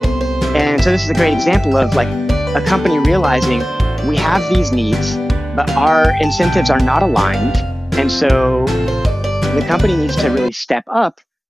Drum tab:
HH |o-o-o-o-|o-o-o-o-|o-o-o-o-|o-o-o-o-|
SD |--o---o-|--o---o-|--o---o-|--o---o-|
BD |o---o---|o---o---|o---o---|o---o---|

HH |o-o-o---|o-o-o-o-|o-o-o-o-|
SD |--o---o-|--o---o-|--o---o-|
BD |o---o---|o---o---|o---o---|